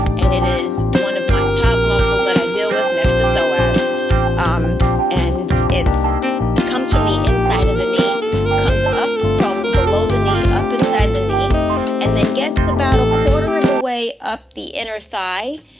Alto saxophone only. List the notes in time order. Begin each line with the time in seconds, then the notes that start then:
Already playing: D5
0.95 C5
1.30 A#4
2.72 C5
6.23 C4
6.57 F4
6.93 D#4
7.28 G4
7.52 A4
7.75 A#4
7.98 A#4
8.22 A4
8.45 A#4
8.69 C5
8.93 A#4
9.17 A4
9.40 G4
9.64 A#4
9.87 A4
10.10 G4
10.35 F4
10.59 G4
10.82 A4
11.30 G4
11.53 D#4
11.77 C4
12.94 A4
13.48 G4